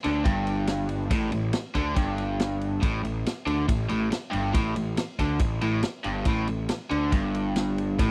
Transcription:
0.04 0.25 D2 medium
0.04 0.25 D3 loud
0.04 ride medium
0.24 1.08 G1 medium
0.24 1.10 G2 loud
0.24 kick loud
0.24 ride medium
0.47 ride medium
0.67 snare loud
0.67 ride medium
0.89 ride medium
1.11 1.31 A1 medium
1.11 1.31 A2 loud
1.11 kick loud
1.11 ride medium
1.32 1.53 A1 medium
1.32 1.50 A2 medium
1.32 ride medium
1.53 snare loud
1.53 ride medium
1.75 1.95 D2 medium
1.75 1.96 D3 medium
1.75 kick medium
1.75 ride medium
1.95 2.79 G1 medium
1.95 2.81 G2 loud
1.95 kick loud
1.95 ride medium
2.18 ride medium
2.40 snare loud
2.40 ride medium
2.61 ride medium
2.81 3.03 A1 medium
2.81 3.02 A2 loud
2.81 kick loud
2.81 ride medium
3.03 3.24 A1 medium
3.03 3.21 A2 medium
3.03 ride medium
3.26 snare loud
3.26 ride medium
3.47 3.67 D2 medium
3.47 3.68 D3 medium
3.47 ride medium
3.68 3.89 A1 medium
3.68 3.86 A2 medium
3.68 kick loud
3.68 ride medium
3.89 4.11 A1 medium
3.89 4.10 A2 medium
3.89 ride medium
4.11 muted overdriven electric guitar stroke medium
4.11 muted picked electric bass stroke soft
4.11 snare loud
4.11 ride medium
4.31 4.54 G1 medium
4.31 4.53 G2 loud
4.31 ride medium
4.53 4.75 A1 medium
4.53 4.75 A2 loud
4.53 kick loud
4.53 ride medium
4.76 4.97 A1 medium
4.76 4.93 A2 medium
4.76 ride medium
4.97 snare loud
4.97 ride medium
5.19 5.39 D2 medium
5.19 5.40 D3 medium
5.19 kick medium
5.19 ride medium
5.39 5.60 A1 medium
5.39 5.58 A2 medium
5.39 kick loud
5.39 ride medium
5.61 5.83 A1 medium
5.61 5.83 A2 medium
5.61 ride medium
5.83 muted overdriven electric guitar stroke medium
5.83 muted picked electric bass stroke soft
5.83 snare loud
5.83 ride medium
6.04 6.25 G1 medium
6.04 6.26 G2 loud
6.04 ride medium
6.25 6.46 A1 medium
6.25 6.47 A2 loud
6.25 kick loud
6.25 ride medium
6.47 6.69 A1 medium
6.47 6.66 A2 medium
6.47 ride medium
6.69 snare loud
6.69 ride medium
6.90 7.12 D2 medium
6.90 7.12 D3 loud
6.90 ride medium
7.11 7.95 G1 medium
7.11 7.98 G2 loud
7.11 kick loud
7.11 ride medium
7.34 ride medium
7.56 snare loud
7.56 ride medium
7.78 ride medium
7.99 8.11 A1 medium
7.99 8.11 A2 loud
7.99 kick loud
7.99 ride medium

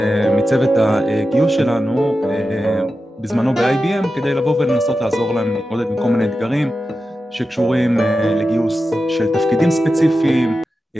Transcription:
0.00 0.22 G#2 medium
0.00 0.23 G#3 soft
0.00 1.96 B4 medium
0.22 0.84 A2 medium
0.22 5.58 E3 soft
0.22 0.63 C#4 soft
0.22 0.88 G4 soft
0.64 1.30 C#4 soft
0.88 1.50 A2 medium
0.88 2.87 G4 medium
1.32 2.88 C#4 soft
1.58 2.19 A2 medium
1.97 2.87 A4 soft
2.22 2.63 G2 medium
2.64 2.88 F#2 medium
2.88 3.51 E2 medium
3.30 5.96 G#3 medium
3.56 4.18 E2 medium
3.56 4.01 G4 medium
4.04 4.68 B4 medium
4.22 4.85 E2 medium
4.64 5.29 B3 soft
4.69 5.12 D5 medium
4.89 5.52 E2 medium
5.13 7.80 B4 loud
5.30 6.21 B3 soft
5.55 6.18 E2 medium
5.97 6.61 G#3 soft
6.21 6.84 E2 medium
6.21 8.23 B3 medium
6.62 8.24 G#3 soft
6.89 7.52 E2 medium
7.57 7.95 F#2 medium
7.96 8.22 G#2 medium
7.96 8.92 D5 medium
8.22 8.85 A2 medium
8.22 9.99 E3 medium
8.22 9.34 E4 soft
8.92 9.54 A2 medium
8.92 9.59 B4 medium
9.34 10.27 G4 medium
9.59 10.21 A2 medium
9.59 10.64 E4 medium
10.00 10.64 E3 soft
10.25 10.64 A2 medium
10.25 10.64 B3 medium

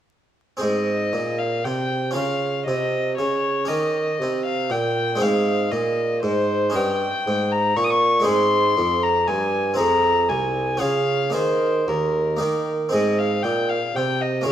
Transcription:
0.57 2.10 C4 soft
0.57 2.10 G#4 soft
0.57 2.11 C5 soft
0.62 1.09 G#2 soft
0.62 1.16 G#2 soft
0.62 1.40 D#5 medium
1.13 1.61 A#2 soft
1.13 1.64 A#2 soft
1.39 1.66 F5 medium
1.65 2.15 C3 soft
1.65 2.12 C3 soft
1.65 2.15 G5 medium
2.11 3.63 C#4 soft
2.11 3.64 F4 soft
2.11 3.64 A#4 soft
2.15 2.63 C#3 soft
2.15 2.66 C#3 medium
2.15 2.66 F5 medium
2.66 3.17 C3 medium
2.66 3.15 C3 soft
2.66 3.17 D#5 medium
3.18 3.68 C#3 soft
3.18 3.66 C#3 soft
3.18 3.69 C#5 medium
3.65 5.16 C#4 soft
3.65 5.16 G4 soft
3.65 5.17 A#4 soft
3.65 4.45 D#5 medium
3.69 4.21 D#3 medium
3.69 4.16 D#3 soft
4.20 4.73 C3 medium
4.20 4.68 C3 soft
4.45 4.73 F5 medium
4.70 5.17 A#2 soft
4.70 5.21 A#2 soft
4.70 5.23 G5 medium
5.15 5.68 G#3 soft
5.15 5.68 C4 soft
5.15 5.69 D#4 soft
5.20 5.71 G#2 medium
5.20 5.68 G#2 soft
5.20 6.70 G#4 soft
5.20 5.72 F5 medium
5.71 6.19 A#2 soft
5.71 6.22 A#2 medium
5.71 6.22 D#5 medium
6.23 6.74 G#2 medium
6.23 6.71 G#2 soft
6.23 6.78 C5 medium
6.70 7.22 C#4 soft
6.70 8.20 D#4 soft
6.70 8.21 A#4 soft
6.74 7.05 G2 soft
6.74 7.08 G2 medium
6.74 7.53 G5 medium
7.27 7.73 G#2 medium
7.27 7.73 G#2 soft
7.52 7.78 A#5 medium
7.76 8.25 A#2 medium
7.76 8.23 A#2 soft
7.76 7.86 C#6 medium
7.84 7.92 D#6 medium
7.90 8.26 C#6 medium
8.20 8.72 G#3 soft
8.20 8.73 C4 soft
8.20 8.73 D#4 soft
8.25 8.73 G#2 soft
8.25 8.76 G#2 medium
8.25 9.73 G#4 soft
8.25 9.04 C6 medium
8.77 9.24 F2 soft
8.77 9.27 F2 medium
9.03 9.29 A#5 medium
9.27 9.74 G2 soft
9.27 9.78 G2 medium
9.27 9.78 G#5 medium
9.74 10.76 C4 soft
9.74 10.77 F4 soft
9.74 10.78 G#4 soft
9.78 10.25 F2 soft
9.78 10.31 F2 medium
9.78 10.30 A#5 medium
10.29 10.80 C2 medium
10.29 10.78 C2 soft
10.29 10.82 G#5 medium
10.77 11.33 C#3 medium
10.77 11.31 C#4 soft
10.77 11.31 F4 soft
10.77 11.31 G#4 soft
10.77 11.34 F5 medium
10.82 11.31 C#3 soft
11.30 12.35 A#3 soft
11.30 12.36 D#4 soft
11.30 12.36 G#4 soft
11.34 11.86 D#3 medium
11.34 11.83 D#3 soft
11.34 11.90 C5 medium
11.87 12.42 D#2 medium
11.87 12.37 D#2 soft
11.87 12.67 A#4 medium
12.37 12.93 D#3 medium
12.37 12.90 A#3 soft
12.37 12.89 D#4 soft
12.37 12.91 G4 soft
12.41 12.90 D#3 soft
12.89 14.41 C4 soft
12.89 14.42 D#4 soft
12.89 14.43 G#4 soft
12.93 13.41 G#2 medium
12.93 13.41 G#2 soft
12.93 13.20 D#5 medium
13.19 13.45 F5 medium
13.43 13.91 A#2 soft
13.43 13.79 A#2 medium
13.43 13.71 G5 medium
13.69 13.98 F5 medium
13.94 14.45 C3 medium
13.94 14.44 C3 soft
13.94 14.23 G5 medium
14.21 14.46 D#5 medium
14.41 14.51 A#3 soft
14.41 14.51 C#4 soft
14.41 14.51 F4 soft
14.46 14.51 C#3 soft
14.46 14.51 C#3 medium
14.46 14.51 F5 medium

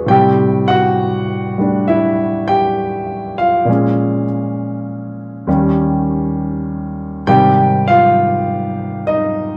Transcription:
0.00 0.11 D4 medium
0.00 0.11 F#4 soft
0.00 0.10 G#4 soft
0.00 0.17 B4 soft
0.06 3.67 A2 medium
0.06 3.68 C3 medium
0.06 1.57 G3 medium
0.06 0.71 G5 medium
0.11 3.69 C4 medium
0.11 0.66 G4 medium
0.68 1.85 F#4 medium
0.68 1.84 F#5 loud
1.58 3.68 G3 soft
1.58 3.68 A3 soft
1.58 3.69 D4 soft
1.88 2.45 E4 medium
1.88 2.50 E5 medium
2.48 3.35 G4 medium
2.48 3.34 G5 medium
3.38 4.25 F4 medium
3.38 4.24 F5 medium
3.65 5.46 A#2 medium
3.65 5.47 F3 soft
3.65 5.48 G#3 soft
3.70 5.47 C#4 medium
5.47 7.27 D#2 medium
5.47 7.26 D#3 medium
5.47 7.26 G3 medium
5.47 7.28 C#4 medium
7.27 9.56 G#2 soft
7.27 9.56 C3 medium
7.27 9.56 D#3 soft
7.27 9.56 G3 medium
7.27 7.85 G4 medium
7.27 7.89 G5 loud
7.88 9.04 F4 medium
7.88 9.03 F5 medium
9.07 9.56 D#4 medium
9.07 9.56 D#5 medium

